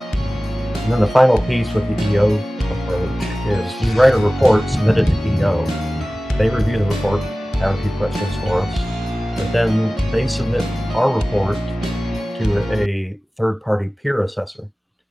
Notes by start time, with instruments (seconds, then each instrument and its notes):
Already playing: overdriven electric guitar A#2 F3 A#3 C#4 F4 D#5, synth bell D#6
0.13 fingered electric bass G#1, overdriven electric guitar A#2 F3 A#3 C#4 F4 C#5, kick, ride bell, tambourine
0.17 synth bell C#6
0.28 tambourine
0.44 tambourine
0.59 tambourine
0.75 overdriven electric guitar A#2 F3 A#3 C#4 F4 F5, synth bell F6, snare, ride bell, tambourine
0.90 tambourine
1.05 overdriven electric guitar A#2 F3 A#3 C#4 F4 D#5, tambourine
1.10 synth bell D#6
1.35 fingered electric bass A#1, overdriven electric guitar A#2 F3 A#3 C#4 F4, kick, ride bell
1.68 snare, tambourine
1.98 overdriven electric guitar A#2 F3 A#3 C#4 F4 C#5, snare, ride bell, tambourine
2.02 synth bell C#6
2.29 overdriven electric guitar A#2 F3 A#3 C#4 F4, tambourine
2.45 tambourine
2.59 fingered electric bass A#1, overdriven electric guitar A#2 F3 A#3 C#4 F4 A#4, kick, ride bell, tambourine
2.64 synth bell A#5
2.74 tambourine
2.89 tambourine
3.06 tambourine
3.20 overdriven electric guitar A#2 F3 A#3 C#4 F4 A#5, synth bell A#6, snare, ride bell, tambourine
3.35 tambourine
3.51 overdriven electric guitar A#2 F3 A#3 C#4 F4 G#5, synth bell G#6, tambourine
3.83 fingered electric bass F#1, overdriven electric guitar F#3 A#3 C#4 F#4 F#5, clean electric guitar G#4, synth bell F#6, kick, crash
4.12 snare, tambourine
4.38 overdriven electric guitar F5, synth bell F6
4.43 overdriven electric guitar F#3 A#3 C#4 F#4, clean electric guitar G#4, synth bell F#6, snare, ride bell, tambourine
4.49 overdriven electric guitar F#5
4.75 overdriven electric guitar F#3 A#3 C#4 F#4 D#5, clean electric guitar G#4, synth bell D#6, tambourine
4.91 tambourine
5.06 fingered electric bass D#2, overdriven electric guitar F#3 A#3 C#4 F#4 C#5, clean electric guitar G#4, synth bell C#6, kick, ride bell, tambourine
5.21 tambourine
5.36 tambourine
5.52 tambourine
5.65 overdriven electric guitar F#3 A#3 C#4 F#4, snare, ride bell, tambourine
5.70 clean electric guitar G#4, overdriven electric guitar F5, synth bell F6
5.81 tambourine
5.97 overdriven electric guitar F#3 A#3 C#4 F#4 E5, synth bell E6, tambourine
6.01 clean electric guitar G#4
6.30 fingered electric bass F#1, overdriven electric guitar F#3 A3 D4 F#4, kick, ride bell
6.44 tambourine
6.59 kick, tambourine
6.75 tambourine
6.90 overdriven electric guitar F#3 A3 D4 F#4 D5, synth bell D6, snare, ride bell, tambourine
7.21 overdriven electric guitar F#3 A3 D4 F#4, tambourine
7.53 fingered electric bass F#1, overdriven electric guitar F#3 A3 D4 F#4 A4, synth bell A5, kick, ride bell
7.83 tambourine
8.13 overdriven electric guitar F#3 A3 D4 F#4 A5, snare, ride bell, tambourine
8.18 synth bell A6
8.29 fingered electric bass F#1, tambourine
8.45 fingered electric bass G#1, overdriven electric guitar F#3 A3 D4 F#4 F#5, synth bell F#6, tambourine
8.60 fingered electric bass A1, tambourine
8.74 fingered electric bass A#1, overdriven electric guitar A#2 F5, kick, crash
8.78 overdriven electric guitar F3 A#3 C#4 F4, synth bell F6
9.06 tambourine
9.33 overdriven electric guitar F5, tambourine
9.38 overdriven electric guitar A#2 F3 A#3 C#4 F4, synth bell F6, snare, ride bell
9.67 overdriven electric guitar A#2 F3 A#3 C#4 F4 D#5, synth bell D#6, tambourine
9.97 fingered electric bass G#1, overdriven electric guitar A#2 F3 A#3 C#5, synth bell C#6, kick, ride bell, tambourine
10.01 overdriven electric guitar C#4 F4
10.15 tambourine
10.29 tambourine
10.45 tambourine
10.59 overdriven electric guitar A#2 F3 A#3 C#4 F4 F5, synth bell F6, snare, ride bell, tambourine
10.76 tambourine
10.88 overdriven electric guitar A#2 D#5, clean electric guitar F3, synth bell D#6
10.92 overdriven electric guitar F3 A#3 C#4 F4
11.18 fingered electric bass A#1, clean electric guitar F3 A#3 C#4 F4, kick, ride bell
11.23 overdriven electric guitar A#2 F3 A#3 C#4 F4
11.52 snare, tambourine
11.81 clean electric guitar F3 A#3 C#4 F4, overdriven electric guitar C#5, synth bell C#6, snare, ride bell, tambourine
11.85 overdriven electric guitar A#2 F3 A#3 C#4 F4
12.15 overdriven electric guitar A#2 F3 A#3 C#4 F4, tambourine
12.30 tambourine
12.41 fingered electric bass A#1, clean electric guitar F3, overdriven electric guitar A#4, ride bell
12.45 overdriven electric guitar A#2 F3 A#3 C#4 F4, synth bell A#5, kick, tambourine
12.61 tambourine
12.75 tambourine